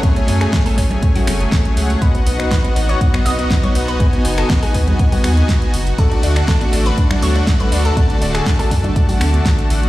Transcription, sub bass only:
X:1
M:4/4
L:1/8
Q:1/4=121
K:Bdor
V:1 name="Sub bass" clef=bass
z F,, z A,,, z F,,, z C,, | z B,,, z A,,, z B,,, z B,,, | z F,,, z ^D,, z D,, z F,,, | z D,, z A,,, z D,, z D,, |
z D,,, z F,, z D,, z A,,, |]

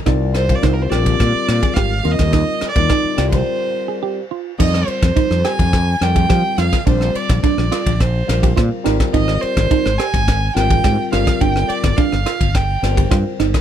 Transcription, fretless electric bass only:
X:1
M:4/4
L:1/16
Q:1/4=106
K:Fdor
V:1 name="Fretless electric bass" clef=bass
C,,4 C,,2 B,,,2 B,, z B,, z A,,,2 E,, E,,- | E,, z2 E,, z2 C,,2 z8 | F,,2 z F,, z F,, z F,,3 F,,2 F, z F,, z | B,,,2 z B,,, z B,,, z B,,,3 B,,,2 B,, z A,,, z |
A,,,2 z A,,, z A,,, z A,,,3 A,,,2 A,, z G,,, z | G,,,2 z G,,, z G,,, z G,,,3 G,,,2 G,, z G,,, z |]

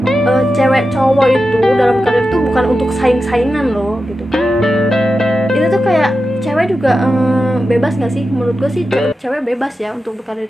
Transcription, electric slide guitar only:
X:1
M:4/4
L:1/16
Q:1/4=105
K:Am
V:1 name="Electric slide guitar"
d8 c A2 G3 A2- | A8- A2 z4 [Fd]2 | [Ad]2 [ce]2 [ce]2 c8 z2 | z12 z2 [Ad]2 |]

